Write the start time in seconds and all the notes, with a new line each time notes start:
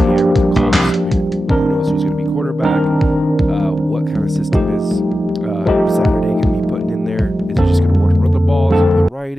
Already playing: F3 A#3 D4 G4
0.18 closed hi-hat
0.35 kick, closed hi-hat, high conga
0.56 A#1, closed hi-hat, high conga
0.73 C2, clap, closed hi-hat, high conga
0.94 closed hi-hat
1.11 kick, closed hi-hat, high conga
1.32 closed hi-hat, high conga
1.48 D#3 C4 D4 A#4, kick, high conga
1.87 high conga
2.08 high conga
2.26 high conga
2.62 D#3 C4 D4 A#4, high conga
2.84 high conga
3.01 kick, high conga
3.39 kick, high conga
3.60 high conga
3.78 high conga
4.15 high conga
4.36 high conga
4.52 F3 A3 D#4 G4, kick
4.91 high conga
5.12 high conga
5.29 high conga
5.66 F3 A3 D#4 G4, kick, high conga
5.87 high conga
6.05 kick
6.43 kick, high conga
6.63 high conga
6.81 high conga
7.19 kick, high conga
7.39 high conga
7.55 F2 D3 A#3 C4 A4, kick
7.95 high conga
8.15 high conga
8.33 high conga
8.69 F2 D3 A#3 C4 A4, high conga
8.91 high conga